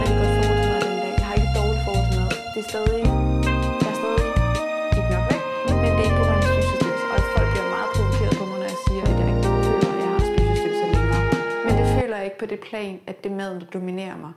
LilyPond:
<<
  \new Staff \with { instrumentName = "String section" } { \time 4/4 \key bes \mixolydian \tempo 4 = 80 <f'' f'''>1 | <ees' ees'''>2.~ <ees' ees'''>8 <c'' c'''>8~ | <c'' c'''>1 | <bes' bes''>4. <aes' aes''>2 <aes' g''>8 | }
  \new Staff \with { instrumentName = "Alto saxophone" } { \time 4/4 \key bes \mixolydian aes'2 r2 | r8 c''4 d''8 ees''4 c''8 ees''8 | d''8 c''8 bes'2 r4 | r8 g'4 aes'4 bes'4 aes'8 | }
  \new Staff \with { instrumentName = "Grand piano" } { \time 4/4 \key bes \mixolydian <bes c' ees' g''>2.~ <bes c' ees' g''>8 r8 | <bes c' ees' g'>2.~ <bes c' ees' g'>8 <bes c' ees' g'>8~ | <bes c' ees' g'>2.~ <bes c' ees' g'>8 r8 | <aes c' d' f'>2.~ <aes c' d' f'>8 <bes c' ees' g''>8 | }
  \new Staff \with { instrumentName = "Fingered electric bass" } { \clef bass \time 4/4 \key bes \mixolydian aes,,4 r8. c,8. bes,,8 r4 | c,4 r8. bes,,16 r8 bes,,8 r8 f,,8 | f,,4 r8. aes,,16 r8 g,,8 r4 | bes,,4 r8. aes,,16 r8 aes,,8 r8 aes,,8 | }
  \new DrumStaff \with { instrumentName = "Drums" } \drummode { \time 4/4 hh16 hh16 hh16 hh16 <hh ss>8 <hh bd>16 <hh bd>16 hh8 hh16 <hh ss>16 <hh ss>8 hh16 <hh bd>16 | <hh bd>8 hh16 hh16 <hh sn>8 <hh bd>16 <hh bd>16 hh8 <hh bd>16 hh16 <hh sn>8 hh16 hh16 | hh16 hh16 hh16 hh16 <hh sn>8 <hh bd>16 <hh bd>16 hh8 hh16 <hh sn>16 <hh sn>8 hh16 <hh bd>16 | <hh bd>8 hh16 hh16 <hh sn>16 hh16 <hh bd>16 <hh bd>16 hh8 <hh bd>16 <hh sn>16 <hh sn>16 hh16 hh16 hh16 | }
>>